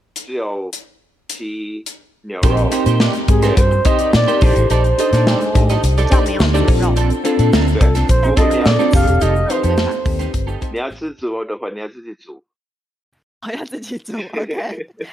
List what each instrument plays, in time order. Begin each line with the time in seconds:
0.16 closed hi-hat
0.73 closed hi-hat
1.30 closed hi-hat
1.86 closed hi-hat
2.43 fingered electric bass A#1, fm electric piano C4 D#4 G4 A#4, clean electric guitar D#4 G4 C5, kick, closed hi-hat, shaker
2.57 muted clean electric guitar stroke, closed hi-hat, shaker
2.71 fm electric piano C4 D#4 G4 A#4, clean electric guitar D#4 G4 C5, closed hi-hat, shaker
2.86 fingered electric bass A#2, clean electric guitar D#4 G4 C5, closed hi-hat, shaker
3.00 clean electric guitar D#4 G4 D5, snare, shaker
3.14 muted clean electric guitar stroke, closed hi-hat, shaker
3.28 fingered electric bass G#2, fm electric piano C4 D#4 G4 A#4, flugelhorn G#4, muted clean electric guitar stroke, kick, closed hi-hat, shaker
3.42 clean electric guitar D#4 G4 C5, snare, closed hi-hat, shaker
3.57 fingered electric bass G2, flugelhorn C5, kick, closed hi-hat, shaker
3.71 muted clean electric guitar stroke, shaker
3.85 fm electric piano C4 D#4 G4 C5, clean electric guitar D#4 G4 C5, flugelhorn D#5, kick, closed hi-hat, shaker
3.99 clean electric guitar D#4 G4 D5, closed hi-hat, shaker
4.13 fingered electric bass A#2, flugelhorn D5, muted clean electric guitar stroke, snare, shaker
4.27 fm electric piano C4 D#4 G4 A#4, clean electric guitar D#4 G4 C5, closed hi-hat, shaker
4.41 fingered electric bass A#1, fm electric piano D4 D#4 G4 A4, clean electric guitar D#4 A4 D5, flugelhorn C5, kick, open hi-hat
4.56 fingered electric bass A1, muted clean electric guitar stroke, closed hi-hat, shaker
4.70 fingered electric bass A#1, clean electric guitar D#4 A4 D5, flugelhorn C5, closed hi-hat, shaker
4.84 muted clean electric guitar stroke, closed hi-hat, shaker
4.98 fm electric piano D4 D#4 G4 A4, clean electric guitar D#4 A4 D#5, closed hi-hat, shaker
5.13 fingered electric bass A#2, clean electric guitar D#4 A4 D5, snare, closed hi-hat, shaker
5.27 clean electric guitar D#4 A4 D5, snare, shaker
5.41 muted clean electric guitar stroke, closed hi-hat, shaker
5.54 fingered electric bass A2, fm electric piano D4 D#4 G4 A4, muted clean electric guitar stroke, kick, closed hi-hat, shaker
5.69 clean electric guitar D#4 A4 D#5, snare, closed hi-hat, shaker
5.83 fingered electric bass C2, muted clean electric guitar stroke, closed hi-hat, shaker
5.98 clean electric guitar D#4 A4 D5, closed hi-hat, shaker
6.11 fm electric piano D4 D#4 G4 C5, clean electric guitar D#4 A4 D5, kick, closed hi-hat, shaker
6.26 muted clean electric guitar stroke, closed hi-hat, shaker
6.40 fingered electric bass D2, muted clean electric guitar stroke, snare, shaker
6.54 fm electric piano D4 D#4 G4 A4, clean electric guitar D#4 A4 D5, closed hi-hat, shaker
6.67 fingered electric bass A#1, fm electric piano C4 D4 F4 A4, muted clean electric guitar stroke, kick, open hi-hat
6.82 muted clean electric guitar stroke, closed hi-hat, shaker
6.96 clean electric guitar C4 D4 A4, closed hi-hat, shaker
7.10 muted clean electric guitar stroke, closed hi-hat, shaker
7.24 fm electric piano C4 D4 F4 A4, clean electric guitar C4 D4 A4, closed hi-hat, shaker
7.39 fingered electric bass A#2, clean electric guitar C4 D4 A4, closed hi-hat, shaker
7.53 fingered electric bass D2, clean electric guitar C4 D4 A#4, snare, shaker
7.67 muted clean electric guitar stroke, shaker
7.80 fingered electric bass C2, fm electric piano C4 D4 F4 A4, flugelhorn A4, muted clean electric guitar stroke, kick, closed hi-hat, shaker
7.95 clean electric guitar C4 D4 A4, snare, closed hi-hat, shaker
8.09 fingered electric bass A#1, flugelhorn C5, muted clean electric guitar stroke, kick, closed hi-hat, shaker
8.23 muted clean electric guitar stroke, shaker
8.37 clean electric guitar C4 D4 A4, fm electric piano C4 D4 F4 A4, flugelhorn D#5, kick, closed hi-hat, shaker
8.51 clean electric guitar C4 D4 A#4, closed hi-hat, shaker
8.65 fingered electric bass A#2, flugelhorn D5, snare, shaker
8.79 fm electric piano C4 D4 F4 A4, clean electric guitar C4 D4 A4, shaker
8.92 fingered electric bass F1, fm electric piano C4 D#4 G4 A4, clean electric guitar D#4 G4 A4, flugelhorn F5, kick, open hi-hat
9.07 fingered electric bass E1, muted clean electric guitar stroke, closed hi-hat, shaker
9.21 fingered electric bass F1, clean electric guitar D#4 G4 A4, flugelhorn D#5, closed hi-hat, shaker
9.36 muted clean electric guitar stroke, shaker
9.49 fm electric piano C4 D#4 G4 B4, clean electric guitar D#4 G4 C5, flugelhorn C5, closed hi-hat, shaker
9.57 fm electric piano C5
9.63 fingered electric bass F2, clean electric guitar D#4 G4 A4, closed hi-hat, shaker
9.77 clean electric guitar D#4 G4 A4, snare, shaker
9.91 muted clean electric guitar stroke, closed hi-hat, shaker
10.05 fingered electric bass D#2, fm electric piano C4 D#4 G4 A4, muted clean electric guitar stroke, kick, open hi-hat, shaker
10.19 clean electric guitar D#4 G4 C5, snare, closed hi-hat, shaker
10.33 fingered electric bass G1, muted clean electric guitar stroke, kick, closed hi-hat, shaker
10.47 clean electric guitar D#4 G4 A4, shaker
10.61 fm electric piano C4 D#4 G4 C5, clean electric guitar D#4 G4 A4, kick, closed hi-hat, shaker
10.75 muted clean electric guitar stroke, closed hi-hat, shaker
10.89 fingered electric bass A1, muted clean electric guitar stroke, snare, shaker
11.04 fm electric piano C4 D#4 G4 A4, muted clean electric guitar stroke, shaker
11.17 fingered electric bass E1, clean electric guitar D#4 G4 A4, mid tom
11.32 muted clean electric guitar stroke, floor tom, shaker